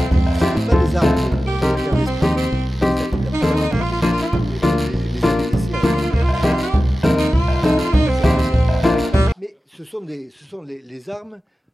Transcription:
0.11 F2 C4, bombo low, high conga, low conga, long guiro
0.27 bombo rim
0.41 C4 F4 G4, bombo rim, high conga, short guiro
0.57 A2, short guiro
0.71 F2 C4 F4 A4, bombo low, high conga, low conga, long guiro
0.87 D#2
1.02 D2 C4 F4 A4, bombo rim, high conga, low conga, short guiro
1.17 C2, short guiro
1.32 C2, high conga, low conga, long guiro
1.47 G4
1.62 C4 D#4 G4 A#4, high conga, short guiro
1.76 G4, short guiro
1.92 C2 D#4, high conga, low conga, long guiro
2.06 C4
2.21 D#2 C4 D#4 G4, high conga, short guiro
2.36 C4, short guiro
2.52 C2, high conga, long guiro
2.81 C4 D#4 G4, high conga, short guiro
2.97 short guiro
3.12 C2, high conga, low conga, long guiro
3.32 D#4
3.42 D#2 A#3 C4 D#4 A4, high conga, short guiro
3.52 D#4
3.57 short guiro
3.62 D#4
3.72 A#1 A#3, high conga, low conga, long guiro
3.81 F4
3.92 F4
4.02 A#3 D4 F4, high conga, short guiro
4.12 F4
4.18 F4, short guiro
4.32 A#1, high conga, low conga, long guiro
4.62 D2 A#3 D4 F4, high conga, short guiro
4.78 short guiro
4.93 A#1, high conga, long guiro
5.23 A#3 D4 F4, high conga, short guiro
5.39 short guiro
5.53 A#1, high conga, low conga, long guiro
5.73 F4
5.83 D2 A#3 D4 F4, high conga, short guiro
5.93 F4
5.98 short guiro
6.03 F4
6.13 C2 A#3, bombo low, high conga, long guiro
6.23 F4
6.29 bombo rim
6.33 F4
6.43 A#3 C4 D#4 G4, bombo rim, high conga, short guiro
6.53 F4
6.58 short guiro
6.62 G4
6.73 C2, bombo low, high conga, low conga, long guiro
7.03 D#2 C4 D#4 A#4, bombo rim, high conga, low conga, short guiro
7.17 D#4, short guiro
7.32 C2 F4, bombo low, high conga, long guiro
7.48 bombo rim
7.63 C4 D#4 A4, bombo rim, high conga, short guiro
7.77 F4, short guiro
7.92 C2 D#4, bombo low, high conga, low conga, long guiro
8.07 C4
8.24 D#2 C4 D#4 G4, bombo low, bombo rim, high conga, short guiro
8.39 short guiro
8.54 A#1, bombo low, high conga, long guiro
8.69 bombo rim
8.83 A#3 D4 F4, bombo rim, high conga, short guiro
8.98 short guiro
9.13 A#1 G3, bombo low, high conga, low conga, long guiro
9.28 A#3

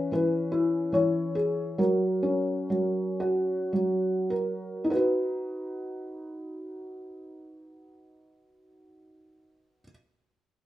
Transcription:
Already playing: E3 C#4 B4
0.12 E3 B4
0.52 E4
0.92 E3 C#5
1.35 G#4
1.78 F#3 A#4
2.23 C#4
2.70 F#3
3.20 F#4
3.73 F#3
4.30 A#4
4.84 D#4
4.90 F#4 B4
4.96 B4

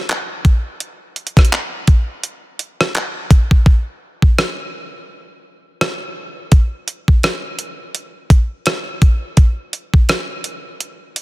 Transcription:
0.09 clap, closed hi-hat
0.45 kick, closed hi-hat
0.80 closed hi-hat
1.16 closed hi-hat
1.27 closed hi-hat
1.37 kick, cross-stick, closed hi-hat
1.45 closed hi-hat
1.52 clap, closed hi-hat
1.87 kick, closed hi-hat
2.23 closed hi-hat
2.59 closed hi-hat
2.81 cross-stick
2.95 clap, closed hi-hat
3.31 kick, closed hi-hat
3.51 kick
3.66 kick
4.22 kick
4.39 cross-stick
5.81 cross-stick
6.52 kick, closed hi-hat
6.88 closed hi-hat
7.08 kick
7.23 cross-stick, closed hi-hat
7.59 closed hi-hat
7.95 closed hi-hat
8.30 kick, closed hi-hat
8.66 cross-stick, closed hi-hat
9.02 kick, closed hi-hat
9.37 kick, closed hi-hat
9.73 closed hi-hat
9.94 kick
10.09 cross-stick, closed hi-hat
10.44 closed hi-hat
10.80 closed hi-hat
11.16 closed hi-hat

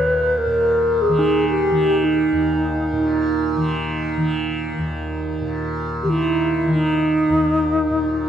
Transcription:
Already playing: D#2 A#2 D#3 B4
0.38 A#4
0.46 A#2
1.01 G#4
1.09 D#3
1.19 D#4
1.49 G4
1.71 D#3
2.04 D#4
2.32 D#2
2.93 A#2
3.56 D#3
4.17 D#3
4.78 D#2
5.41 A#2
6.03 D#3 G4
6.10 E4
6.67 D#3
6.75 D#4
7.29 D#2
7.90 A#2

